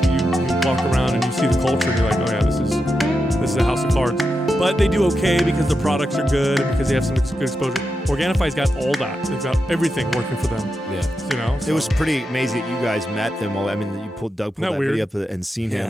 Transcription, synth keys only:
X:1
M:4/4
L:1/16
Q:"Swing 16ths" 1/4=101
K:F
V:1 name="Synth keys"
[F,CAe] z2 [F,CAf]3 [F,CAf]2 z [F,CAe] [F,CAe]3 [F,CAe] [F,CAe]2 | [D,CFe] z2 [D,CFf]3 [D,CFf]2 z [D,CFe] z2 [D,CFe]4 | [D,CFe] z2 [D,CFf]3 [D,CFf]2 z [D,CFe] z2 [D,CFe]4 | z16 |
z16 | z16 |]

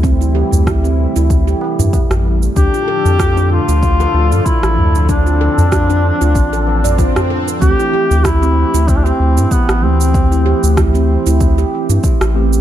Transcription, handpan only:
X:1
M:4/4
L:1/16
Q:"Swing 16ths" 1/4=95
K:Cmix
V:1 name="Handpan"
C E G2 E C z E z G z E z4 | D F A2 F D z F z A z F z4 | D F A2 F D z F z A z d F D A z | C E G2 E C z E z G z E z4 |
C E G2 E C z E z G z E z4 |]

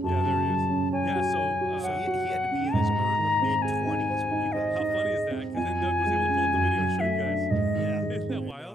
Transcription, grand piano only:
X:1
M:3/4
L:1/16
Q:1/4=66
K:Abmix
V:1 name="Grand piano"
G,, D, G, D d G d G d G d D | A,, A, E, C A E c E c E A C | F,, F, A, D ^F,, ^F, =A, =D _A,, E, _A, C |]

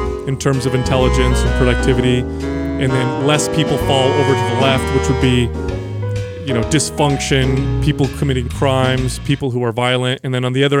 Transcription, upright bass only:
X:1
M:4/4
L:1/8
Q:"Swing" 1/4=128
K:G#m
V:1 name="Upright bass" clef=bass
E,,3 ^E,, B,,,4 | D,,4 A,,4 | G,,4 D,,4 | G,,2 F,,2 D,,2 ^B,,,2 |
B,,, z D,,2 G,,,2 A,,, z |]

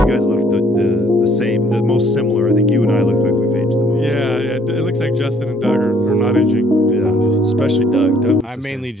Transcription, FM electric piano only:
X:1
M:4/4
L:1/16
Q:1/4=171
K:Abmix
V:1 name="FM electric piano"
z4 z B2 z F2 z2 F2 z2 | z3 A2 F2 z4 z E3 z | z16 | z16 |
z4 z A2 z E2 z2 E2 z2 | G2 z4 E2 z2 D2 z2 E2 |]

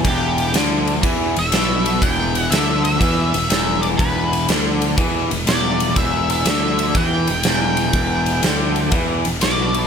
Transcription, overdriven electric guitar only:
X:1
M:4/4
L:1/8
Q:"Swing" 1/4=122
K:Em
V:1 name="Overdriven electric guitar" clef=bass
E,,2 D,2 E, E,, B,,2 | E,,2 D,2 E, E,, E,,2 | E,,2 D,2 E, E,, E,,2 | E,,2 D,2 E, E,, E,,2 |
E,,2 D,2 E, E,, B,,2 |]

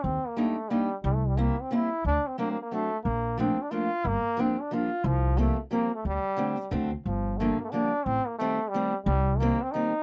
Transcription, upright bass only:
X:1
M:3/4
L:1/8
Q:"Swing" 1/4=180
K:Gm
V:1 name="Upright bass" clef=bass
E,, z4 z | C,,4 z2 | D,, z4 z | B,,,4 z2 |
G,,, z4 z | C,,4 z2 | D,, z3 D,,2 | G,,,4 z2 |
A,,, z4 z | C,,4 z2 |]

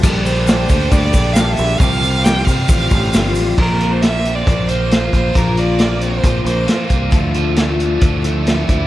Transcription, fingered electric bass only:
X:1
M:4/4
L:1/8
Q:1/4=135
K:Bblyd
V:1 name="Fingered electric bass" clef=bass
B,,,3 D,, D,, B,,,2 B,,, | C,,3 C, A,,, A,,, G,,, A,,, | B,,,4 B,,,3 B,,, | B,,,4 B,,, B,,, z C,, |
D,,4 D,,3 D,, |]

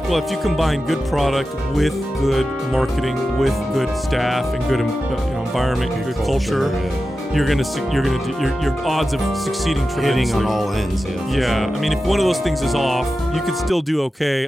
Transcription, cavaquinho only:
X:1
M:4/4
L:1/16
Q:1/4=105
K:Eb
V:1 name="Cavaquinho"
[DGde]2 [DGde] [DGde] z [Gde] [DGde] [Gde] [EBce] [Bce] [EBce] [EBce] z2 [EBce] [Bce] | [G_de]2 [Gde] [Gde] z [de] [Gde] [de] [Aceg] [ceg] [Aceg] [Aceg] z2 [Aceg] [ceg] | [DBdf]2 [DBdf] [DBdf] z [Bdf] [DBdf] [Bdf] [DBdf] [Bdf] [DBdf] [DBdf] z2 [DBdf] [Bdf] | [GBeg]2 [GBeg] [GBeg] z [Beg] [GBeg] [Beg] [EAcf] [Acf] [EAcf] [EAcf] z2 [EAcf] [Acf] |
[FBdg]2 [FBdg] [FBdg] z [Bdg] [FBdg] [Bdg] [DGce] [Gce] [DGce] [DGce] z2 [DGce] [Gce] | [FAce]2 [FAce] [FAce] z [Ace] [FAce] [Ace] [DBdf] [Bdf] [DBdf] [DBdf] z2 [DBdf] [Bdf] |]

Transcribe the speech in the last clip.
Well, if you combine good product with good marketing, with good staff and good uh, you know environment and Good good culture, culture, yeah. You're gonna you're gonna do your your odds of succeeding tremendously. hitting on all ends. Yeah. for yeah, sure. I mean, if one of those things is off, you could still do okay.